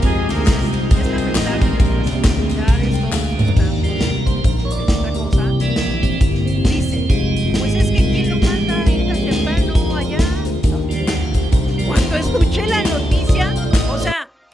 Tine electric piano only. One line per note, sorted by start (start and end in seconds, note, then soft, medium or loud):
0.04 0.30 G#3 medium
0.04 0.30 C4 medium
0.04 0.30 D#4 medium
0.04 0.30 F4 medium
0.04 0.30 G4 medium
0.39 0.52 G#3 medium
0.39 0.52 C4 medium
0.39 0.52 D#4 medium
0.39 0.53 F4 medium
0.39 0.53 G#4 medium
0.61 0.89 G#3 medium
0.61 0.89 C4 medium
0.61 0.89 D#4 medium
0.61 0.89 F4 medium
0.61 0.89 G4 medium
1.04 1.21 G#3 medium
1.04 1.21 C4 medium
1.04 1.21 D#4 medium
1.04 1.21 F4 medium
1.04 1.21 A#4 medium
1.27 1.40 G#3 medium
1.27 1.40 C4 medium
1.27 1.40 D#4 medium
1.27 1.41 F4 medium
1.27 1.41 A#4 medium
1.49 1.71 G#3 medium
1.49 1.71 C4 medium
1.49 1.71 D#4 medium
1.49 1.72 F4 medium
1.49 1.72 G4 medium
1.80 2.46 A#2 medium
1.80 2.06 G#3 medium
1.80 2.06 A#3 medium
1.80 2.07 C4 medium
1.80 2.07 D4 medium
1.80 2.07 G4 medium
2.15 2.28 G#3 medium
2.15 2.29 A#3 medium
2.15 2.28 C4 medium
2.15 2.29 D4 medium
2.15 2.29 G4 medium
2.38 2.66 G#3 medium
2.38 2.66 A#3 medium
2.38 2.66 C4 medium
2.38 2.66 D4 medium
2.38 2.66 G#4 loud
2.81 2.97 G#3 medium
2.81 2.98 A#3 medium
2.81 2.98 C4 medium
2.81 2.98 D4 medium
2.81 2.98 A#4 medium
2.94 3.11 G5 medium
3.12 3.37 F5 medium
3.38 3.80 C5 medium
3.57 4.23 D#3 medium
3.57 3.83 A#3 medium
3.57 3.83 D4 medium
3.57 3.84 D#4 medium
3.57 3.84 G4 medium
3.91 4.14 A#3 medium
3.91 4.14 D4 medium
3.91 4.14 D#4 medium
3.91 4.15 A#4 medium
4.27 4.39 A#3 medium
4.27 4.39 D4 medium
4.27 4.39 D#4 medium
4.27 4.39 G4 medium
4.45 4.71 A#3 medium
4.45 4.71 D4 medium
4.45 4.71 D#4 medium
4.45 4.72 A#4 medium
4.79 5.02 A#3 medium
4.79 5.02 D4 medium
4.79 5.02 D#4 medium
4.79 5.03 A#4 medium
5.15 5.27 A#3 medium
5.15 5.27 D4 medium
5.15 5.27 D#4 medium
5.15 5.28 G4 medium
5.33 6.00 C3 medium
5.33 5.59 A#3 medium
5.33 5.60 C4 medium
5.33 5.60 E4 medium
5.33 5.60 G4 medium
5.68 5.91 A#3 medium
5.68 5.91 C4 medium
5.68 5.91 E4 medium
5.68 5.91 A#4 medium
6.03 6.15 A#3 medium
6.03 6.15 C4 medium
6.03 6.16 E4 medium
6.03 6.16 G4 medium
6.21 6.48 A#3 medium
6.21 6.48 C4 medium
6.21 6.48 E4 medium
6.21 6.48 G4 medium
6.57 6.79 A#3 medium
6.57 6.79 C4 medium
6.57 6.80 E4 medium
6.57 6.80 G4 medium
6.92 7.04 A#3 medium
6.92 7.05 C4 medium
6.92 7.05 E4 medium
6.92 7.05 A#4 medium
7.10 7.36 C4 medium
7.10 7.37 D#4 medium
7.10 7.37 F4 medium
7.10 7.37 G#4 medium
7.44 7.67 C4 medium
7.44 7.68 D#4 medium
7.44 7.68 F4 medium
7.44 7.68 G#4 medium
7.81 7.93 C4 medium
7.81 7.93 D#4 medium
7.81 7.93 F4 medium
7.81 7.94 G#4 medium
7.99 8.25 C4 medium
7.99 8.26 D#4 medium
7.99 8.26 F4 medium
7.99 8.26 A#4 medium
8.34 8.56 C4 medium
8.34 8.56 D#4 medium
8.34 8.57 F4 medium
8.34 8.57 G4 medium
8.69 8.81 C4 medium
8.69 8.81 D#4 medium
8.69 8.81 F4 medium
8.69 8.82 A#4 medium
8.86 9.53 A#2 medium
8.86 9.13 D4 medium
8.86 9.13 F4 medium
8.86 9.14 G#4 medium
8.86 9.14 A#4 medium
9.21 9.44 D4 medium
9.21 9.45 F4 medium
9.21 9.45 G#4 medium
9.21 9.45 A#4 medium
9.57 9.70 D4 medium
9.57 9.70 F4 medium
9.57 9.70 G#4 medium
9.57 9.70 C5 medium
9.75 10.02 D4 medium
9.75 10.02 F4 medium
9.75 10.02 G#4 medium
9.75 10.02 A#4 medium
10.10 10.33 D4 medium
10.10 10.33 F4 medium
10.10 10.33 G#4 medium
10.10 10.33 A#4 medium
10.45 10.58 D4 medium
10.45 10.58 F4 medium
10.45 10.58 G#4 medium
10.45 10.58 C5 medium
10.64 11.31 D#3 medium
10.64 10.90 D4 medium
10.64 10.91 D#4 medium
10.64 10.91 G4 medium
10.64 10.91 A#4 medium
10.98 11.21 D4 medium
10.98 11.22 D#4 medium
10.98 11.22 G4 medium
10.98 11.22 C5 medium
11.34 11.46 D4 medium
11.34 11.46 D#4 medium
11.34 11.47 G4 medium
11.34 11.47 C5 medium
11.51 11.78 D4 medium
11.51 11.79 D#4 medium
11.51 11.79 G4 medium
11.51 11.79 C5 medium
11.87 12.10 D4 medium
11.87 12.10 D#4 medium
11.87 12.10 G4 medium
11.87 12.10 C5 medium
12.21 12.34 D4 medium
12.21 12.35 D#4 medium
12.21 12.35 G4 medium
12.21 12.35 A#4 medium
12.39 12.67 D#4 medium
12.39 12.67 F4 medium
12.39 12.67 A4 medium
12.39 12.67 C5 medium
12.76 12.99 D#4 medium
12.76 12.99 F4 medium
12.76 12.99 A4 medium
12.76 12.99 D#5 medium
13.11 13.23 D#4 medium
13.11 13.24 F4 medium
13.11 13.24 A4 medium
13.11 13.24 D5 medium
13.27 13.55 D#4 medium
13.27 13.55 F4 medium
13.27 13.56 A4 medium
13.27 13.56 D5 medium
13.64 13.87 D#4 medium
13.64 13.87 F4 medium
13.64 13.87 A4 medium
13.64 13.88 D5 medium
14.00 14.12 D#4 medium
14.00 14.12 F4 medium
14.00 14.12 A4 medium
14.00 14.13 D5 medium